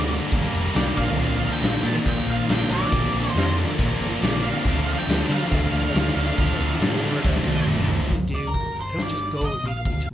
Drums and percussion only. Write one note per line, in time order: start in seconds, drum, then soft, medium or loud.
0.10 crash medium
0.32 kick loud
0.32 crash medium
0.54 crash medium
0.75 snare loud
0.75 crash medium
0.97 kick medium
1.08 floor tom medium
1.19 crash medium
1.41 crash medium
1.63 snare loud
1.63 crash medium
1.85 crash medium
2.06 kick loud
2.06 crash medium
2.28 crash medium
2.49 snare loud
2.49 crash medium
2.71 crash medium
2.92 kick loud
2.92 crash medium
3.15 crash medium
3.27 snare soft
3.36 snare loud
3.36 crash medium
3.58 crash medium
3.79 kick loud
3.79 crash medium
4.01 crash medium
4.22 snare loud
4.22 crash medium
4.44 crash medium
4.65 kick loud
4.65 crash medium
4.87 crash medium
4.99 snare soft
5.09 snare loud
5.09 crash medium
5.30 crash medium
5.52 kick loud
5.52 crash medium
5.74 crash medium
5.95 snare loud
5.95 crash medium
6.17 crash medium
6.38 kick loud
6.38 crash medium
6.60 crash medium
6.81 snare loud
6.81 crash medium
7.03 crash medium
7.24 kick loud
7.24 snare medium
7.36 snare medium
7.45 high tom medium
7.56 high tom medium
7.67 mid tom medium
7.77 mid tom medium
7.88 floor tom medium
8.00 floor tom medium
8.09 kick loud
8.09 open hi-hat medium
8.32 open hi-hat medium
8.54 kick medium
8.54 open hi-hat medium
8.76 open hi-hat soft
8.97 snare medium
8.97 open hi-hat medium
9.20 open hi-hat medium
9.41 kick medium
9.41 open hi-hat medium
9.64 open hi-hat soft
9.85 kick loud
9.85 open hi-hat medium